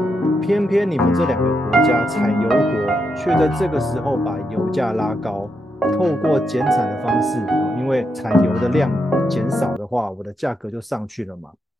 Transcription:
0.00 0.95 A#1 medium
0.00 0.56 A#2 soft
0.00 0.21 D#3 medium
0.00 0.95 F#3 medium
0.00 1.00 C#5 medium
0.00 1.00 D#5 medium
0.00 0.55 F#5 medium
0.22 0.97 D#3 medium
0.99 3.29 F2 medium
1.37 2.89 C3 medium
1.73 2.54 D#3 medium
1.73 2.54 F5 medium
2.15 3.30 G#3 medium
2.50 2.93 D#5 medium
2.55 3.31 D#3 medium
2.88 3.31 F5 medium
3.29 4.92 F#5 medium
3.34 5.81 D#2 medium
3.75 5.38 A#2 soft
4.14 4.98 D#3 soft
4.57 5.81 F#3 soft
4.99 5.82 D#3 soft
5.82 8.30 G#2 soft
5.82 6.27 C#5 medium
6.24 7.50 D#3 soft
6.24 6.58 D#5 medium
6.60 6.68 G#5 soft
6.66 7.92 B3 soft
6.66 7.11 F#5 medium
7.08 8.31 D#4 soft
7.08 7.47 G#5 medium
7.48 8.31 D#3 soft
7.48 8.35 F#5 medium
7.93 8.33 B3 soft
8.31 9.15 D#5 medium
8.35 9.77 F#2 medium
8.74 9.77 C#3 soft
9.12 9.77 E3 soft
9.12 9.77 C#5 medium
9.52 9.77 A#3 medium

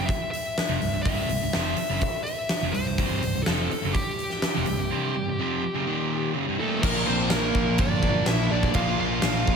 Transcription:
0.06 0.30 E5 medium
0.06 kick medium
0.06 open hi-hat medium
0.31 1.01 E5 medium
0.31 open hi-hat medium
0.58 snare loud
0.58 open hi-hat medium
0.69 0.80 F1 medium
0.69 0.80 F2 medium
0.69 0.80 C3 medium
0.81 0.93 C1 medium
0.81 0.91 C2 medium
0.81 0.91 G2 medium
0.81 open hi-hat medium
0.92 1.04 C1 medium
0.92 1.02 C2 medium
0.92 1.03 G2 medium
1.03 1.28 C1 medium
1.03 1.28 C2 medium
1.03 1.28 G2 medium
1.03 1.28 C3 loud
1.03 2.22 E5 medium
1.03 kick loud
1.03 open hi-hat medium
1.29 1.40 C1 medium
1.29 1.40 C2 medium
1.29 1.41 G2 medium
1.29 open hi-hat medium
1.41 1.53 C1 medium
1.41 1.52 C2 medium
1.41 1.54 G2 medium
1.53 1.76 F1 medium
1.53 1.76 F2 medium
1.53 1.77 C3 medium
1.53 1.77 F3 medium
1.53 snare loud
1.53 open hi-hat medium
1.77 muted distorted electric guitar stroke medium
1.77 muted fretless electric bass stroke soft
1.77 muted overdriven electric guitar stroke medium
1.77 open hi-hat medium
1.89 2.01 F#1 medium
1.89 2.01 F#2 medium
1.89 2.01 C#3 medium
2.01 kick medium
2.01 open hi-hat medium
2.23 2.74 E5 medium
2.23 open hi-hat soft
2.49 snare loud
2.49 open hi-hat medium
2.62 2.73 F1 medium
2.62 2.73 F2 medium
2.62 2.73 C3 medium
2.72 2.86 C1 medium
2.72 2.84 C2 medium
2.72 2.85 G2 medium
2.72 3.43 C5 medium
2.72 open hi-hat medium
2.86 2.98 C1 medium
2.86 2.96 C2 medium
2.86 2.97 G2 medium
2.98 3.21 C1 medium
2.98 3.21 C2 loud
2.98 3.22 G2 medium
2.98 3.22 C3 medium
2.98 kick loud
2.98 open hi-hat medium
3.22 3.34 C1 medium
3.22 3.33 C2 medium
3.22 3.33 G2 medium
3.22 open hi-hat medium
3.35 3.47 C1 medium
3.35 3.46 C2 medium
3.35 3.47 G2 medium
3.43 3.70 F2 medium
3.43 3.70 C3 medium
3.43 3.95 A4 medium
3.43 snare loud
3.43 open hi-hat medium
3.47 3.70 F1 medium
3.47 3.70 F3 loud
3.70 muted distorted electric guitar stroke medium
3.70 muted overdriven electric guitar stroke medium
3.70 muted fretless electric bass stroke soft
3.70 open hi-hat soft
3.82 3.95 F#1 medium
3.82 3.94 F#2 medium
3.82 3.94 C#3 medium
3.93 6.31 G4 medium
3.93 kick loud
3.93 open hi-hat medium
4.19 open hi-hat soft
4.30 snare soft
4.42 snare loud
4.42 open hi-hat medium
4.54 4.67 F1 medium
4.54 4.66 F2 medium
4.54 4.67 C3 medium
4.66 4.79 C1 medium
4.66 4.78 C2 medium
4.66 4.78 G2 medium
4.66 open hi-hat medium
4.79 4.91 C1 medium
4.79 4.89 C2 medium
4.79 4.90 G2 medium
4.90 5.13 C2 medium
4.90 5.13 G2 medium
4.90 5.15 C3 loud
5.14 5.25 C2 medium
5.14 5.25 G2 medium
5.26 5.38 C2 medium
5.26 5.39 G2 medium
5.38 5.62 F2 medium
5.38 5.63 C3 medium
5.38 5.63 F3 medium
5.63 muted distorted electric guitar stroke medium
5.63 muted overdriven electric guitar stroke medium
5.74 5.86 F#2 medium
5.74 5.86 C#3 medium
5.86 6.34 D#2 medium
5.86 6.34 A#2 medium
5.86 6.35 D#3 medium
6.35 6.46 F#2 medium
6.35 6.47 C#3 medium
6.46 6.58 C2 medium
6.46 6.59 G2 medium
6.59 6.82 D#2 medium
6.59 6.81 A#2 medium
6.59 6.83 D#3 medium
6.59 6.82 A4 medium
6.63 6.84 A3 medium
6.83 7.06 A#1 medium
6.83 8.50 A#2 medium
6.83 8.51 F3 loud
6.83 7.07 A#3 medium
6.83 8.50 A#3 medium
6.83 7.07 A#4 medium
6.83 kick loud
6.83 crash loud
6.83 crash medium
7.07 7.30 A#1 medium
7.07 7.31 C4 medium
7.07 7.30 C5 medium
7.30 7.54 A#1 medium
7.30 7.76 A#3 medium
7.30 7.81 A#4 medium
7.30 snare loud
7.30 crash medium
7.55 7.78 A#1 medium
7.55 kick medium
7.78 8.24 G1 medium
7.78 8.24 D4 medium
7.78 8.27 D5 medium
7.78 kick loud
7.78 crash medium
8.02 8.25 A#2 medium
8.02 8.26 F3 medium
8.02 8.26 A#3 medium
8.02 kick medium
8.26 8.50 A#1 medium
8.26 8.74 A#2 medium
8.26 8.74 F3 medium
8.26 8.75 A#3 medium
8.26 8.50 E4 medium
8.26 8.52 E5 medium
8.26 snare loud
8.26 crash medium
8.51 8.74 A#1 medium
8.51 8.73 A#2 medium
8.51 8.75 F3 medium
8.51 8.74 A#3 medium
8.51 8.74 D4 medium
8.51 8.74 D5 medium
8.63 kick medium
8.74 8.98 A#1 medium
8.74 9.56 A#2 medium
8.74 9.56 F3 medium
8.74 8.98 F4 medium
8.74 8.99 F5 loud
8.74 kick loud
8.74 crash medium
8.78 9.56 A#3 loud
9.00 9.22 A#1 medium
9.00 9.56 F4 medium
9.00 9.56 F5 loud
9.22 9.46 A#1 loud
9.22 snare loud
9.22 crash medium
9.47 9.56 A#1 loud
9.47 kick medium

